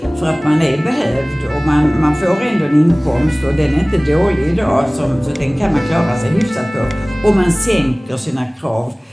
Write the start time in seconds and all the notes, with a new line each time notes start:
0.02 D2 D3 C4 E4 F4
0.29 C5
0.42 A4
0.77 A4
1.00 G4
1.11 C2 C5
1.49 A4
1.81 D3 C4 E4 F4 A4
2.88 C2 C3 B3 D4 E4
3.14 C5
3.27 B4
3.63 B4
3.86 A4
3.98 G4
4.66 E2 C3 B3 D4 G4
5.03 C2 B4 D5
5.26 A4 C5
5.39 F1
5.62 G1 E4 G4
5.73 A1 A2 G3 C4 A4 B4
5.96 A2 G3 C4 B4
6.35 G4
6.49 A4
6.80 G1 A2 G3 C4 C5
7.07 C5
7.56 A4